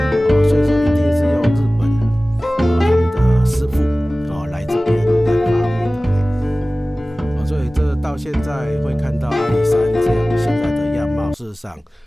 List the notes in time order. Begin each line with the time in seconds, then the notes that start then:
Already playing: E2 A3 C4
0.11 F#2 A4
0.29 G1 G2 D4
0.50 D4
0.68 D4
0.85 E2 G2
1.23 B3
1.42 A1 A2 C#4
1.82 C#4
2.02 A2
2.39 C5 E5
2.58 E2 A2 F4
2.62 A4
2.80 A4
3.16 B1 A2
3.53 C#2
3.72 D2 A3 D4
4.10 D4
4.31 D2
4.68 F4 A4
4.86 A1 D2 F4 A4
5.07 F4 A4
5.26 C4 F4
5.46 A1 D2 C4 F4
5.63 C4 F4
5.85 B3
6.04 G1 G2 D3
6.41 D3
6.61 G2
6.97 D3
7.19 D2 G2 D3
7.76 D2 G2
8.34 D2 A3 D4
8.92 D2
9.29 D4 F4 A4
9.49 A1 D2 F4
9.53 A4
9.71 F4 A4
9.93 C4 F4
10.06 A1 D2
10.11 C4 F4
10.30 C4 F4
10.47 D4
10.64 D2
11.23 D2